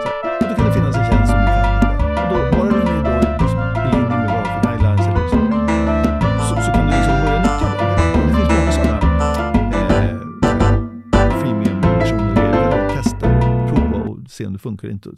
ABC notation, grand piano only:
X:1
M:4/4
L:1/8
Q:1/4=171
K:Gmix
V:1 name="Grand piano"
z [Fd]2 [Cd]2 [Fff']2 [Ddd'] | [F,Ff]2 [Ddd']2 [F,Ff] [B,Bb]2 [Ccc']- | [Ccc'] [Fd]2 [Ccc']2 [Fff']2 [Ddd'] | [F,Ff]2 [Ddd']2 [F,Ff] [B,Bb]2 [Ccc']- |
[Ccc'] [Dd]2 [Cd]2 [Fff']2 [Ddd'] | [G,Gf]2 [Ddd']2 [F,Ff] [B,Bb]2 [Ccc']- | [Ccc'] [Dd]2 [Cd]2 [Fff']2 [Ddd'] | [GBd] z2 [GBd] [GBd] z2 [GBd] |
z3 [CFAc] [Ee]2 [DFAd] [CFAc] | [DGBd] z6 z |]
V:2 name="Grand piano"
z8 | z8 | z8 | z8 |
z8 | z8 | z8 | z8 |
[F,CE]8 | z3 [A,B,F]4- [A,B,F] |]